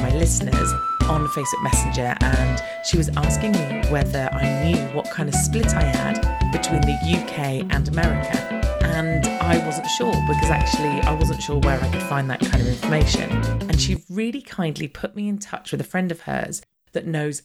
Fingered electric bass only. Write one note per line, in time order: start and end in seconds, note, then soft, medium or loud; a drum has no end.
0.23 0.38 A#1 medium
0.53 0.74 B1 loud
1.01 1.20 B1 loud
1.73 1.94 B1 loud
2.21 2.31 B1 loud
2.33 2.55 B1 medium
2.93 3.18 D2 loud
3.24 3.38 D2 loud
3.83 muted fingered electric bass stroke soft
4.02 4.11 C2 medium
4.32 4.41 C2 medium
4.62 4.72 E2 medium
5.34 5.58 D2 loud
5.64 5.78 D2 medium
6.23 muted fingered electric bass stroke soft
6.41 6.51 C2 medium
6.72 6.81 C2 medium
7.02 7.12 E2 medium
7.73 7.98 D2 loud
8.04 8.18 D2 loud
8.63 muted fingered electric bass stroke soft
8.81 8.91 C2 medium
9.12 9.21 C2 medium
9.42 9.52 E2 medium
10.13 10.38 D2 loud
10.43 10.58 D2 loud
11.03 muted fingered electric bass stroke soft
11.21 11.31 C2 medium
11.52 11.61 C2 medium
11.82 11.92 E2 medium
12.54 12.68 A1 loud
13.01 13.11 G1 medium
13.14 muted fingered electric bass stroke soft
13.32 13.56 A1 loud
13.74 13.96 C2 medium